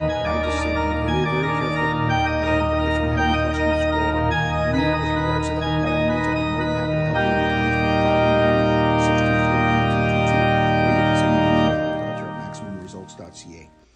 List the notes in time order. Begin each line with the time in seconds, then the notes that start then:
0.09 D#1 D#2 G#5
0.26 D5
0.43 D4 A#4
0.60 D5
0.76 A#4
0.92 A#2
1.08 D#1 D#2 G#5
1.25 D5
1.43 A#4
1.49 D4
1.60 D5
1.76 A#4
1.92 A#2
2.09 D#1 D#2 G5
2.26 D#5
2.43 D#4 A#4
2.60 D#5
2.79 A#4
2.98 A#2
3.17 A#2 G5
3.33 D#5
3.54 A#4
3.59 D#4
3.72 D#5
3.92 A#4
4.12 A#2
4.31 D#1 D#2 G#5
4.52 D#5
4.74 B4
4.78 D#4
4.94 D#5
5.17 B4
5.39 D#3
5.62 D#3 G#5
5.86 D#5
6.10 B4
6.17 D#4
6.36 D#5
6.60 B4
6.87 D#3
7.14 D#1 D#2 A#2 G3 A#3 D#4 G4